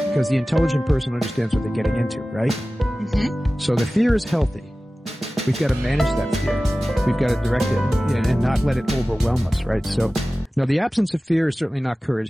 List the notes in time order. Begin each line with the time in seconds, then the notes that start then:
Already playing: F3 A3 C4 D4 D5
0.56 C4 C5, kick
0.90 kick
1.21 snare
1.53 A2 E3 C4, kick
1.84 C4 C5, kick
2.49 snare
2.80 B3 B4, kick
3.12 G2 D3 B3, kick
3.45 kick
3.77 snare
4.09 kick
4.26 snare
4.41 kick
5.05 snare
5.21 snare
5.37 snare
5.53 snare
5.69 G1, kick, crash
6.00 G3 A3 B3 E4 E5, kick, closed hi-hat
6.17 closed hi-hat
6.33 G1, snare, closed hi-hat
6.47 D4 D5
6.65 G1, kick, closed hi-hat
6.81 snare, closed hi-hat
6.89 C5
6.96 G1 B3 B4, kick, closed hi-hat
7.28 A1, closed hi-hat
7.45 closed hi-hat
7.60 G1 G3 A3 B3 C4 C5, snare, closed hi-hat
7.76 B3 B4
7.92 G1 A3 A4, kick, closed hi-hat
8.08 closed hi-hat
8.24 F1 F3 G3 A3, kick, closed hi-hat
8.40 closed hi-hat
8.56 kick, closed hi-hat
8.72 closed hi-hat
8.88 F1, snare, closed hi-hat
9.20 F1, kick, closed hi-hat
9.36 snare, closed hi-hat
9.52 F1, kick, closed hi-hat
9.84 G1, closed hi-hat
10.00 closed hi-hat
10.15 F1, snare, closed hi-hat
10.32 closed hi-hat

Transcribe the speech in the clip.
because the intelligent person understands what they're getting into, right? Mm-hmm. So the fear is healthy. We've got to manage that fear. We've got to direct it in, and not let it overwhelm us, right? So no, the absence of fear is certainly not courage.